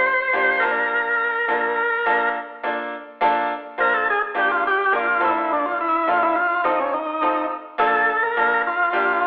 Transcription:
Already playing: C5
0.33 A#3 D4 F4 G4
0.60 A#3 C4 F4 A#4 A5
0.68 D4
1.48 A#3 D4 F4 A4
2.06 A#3 D4 F4 A4
2.63 A#3 D4 F4 A4
3.21 A#3 D4 F4 A4
3.78 A#3 D4 F4 A#4 C5
3.94 A4
4.10 G#4
4.35 A#3 D4 F4 G4
4.51 F4
4.67 G4
4.92 A#3 D4 F4 A#4
5.20 A#3 C4 F4 A4
5.24 D4 E4
5.52 D4
5.66 F4
5.81 E4
6.07 A#3 D4 F4 A4
6.23 E4
6.36 F4
6.64 C4 D#4 F4 A4
6.80 C#4
6.93 D#4
7.22 C4 D#4 F4 A4
7.78 A#3 D4 F4 A4
8.23 A#4
8.37 A#3 D4 F4 A4
8.67 F4
8.93 A#3 D4 F4 G4

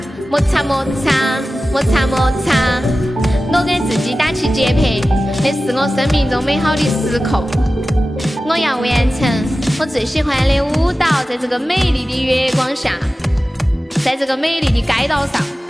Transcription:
Already playing: A1 E2 G3 C4 G4 C5 E5 G5
0.18 G4
0.52 C4 E5
0.86 A1 C5
1.04 G4
1.20 A3 E5
1.37 C5
1.53 C4 E5
1.71 G4
1.86 A3 E5
2.02 C5
2.19 G5
2.35 G4
2.51 A3 E5
2.67 C5
2.83 B1 D5
3.00 F#4
3.16 A3 A5
3.33 D5
3.48 D4 A5
3.65 F#4
3.80 A3 A5
3.96 D5
4.12 F#5
4.28 F#4
4.44 A3 A5
4.61 D5
4.76 B1 D5
4.94 G4
5.11 G3 G5
5.27 D5
5.44 D4 G5
5.62 G4
5.80 G3 G5
5.97 D5
6.14 G5
6.32 G4
6.49 G3 G5
6.68 D5
6.85 D2 C5
7.03 A4
7.20 A3 F#5
7.38 C5
7.57 C4 F#5
7.77 A4
7.96 A3 F#5
8.16 C5
8.37 A5
8.58 A4
8.77 A3 F#5
8.99 C5
9.21 A1 E2 E3 G3 A3 C4

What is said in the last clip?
摩擦摩擦，摩擦摩擦，我给自己打起节拍，那是我生命中美好的时刻。我要完成我最喜欢的舞蹈，在这个美丽的月光下，在这个美丽的街道上，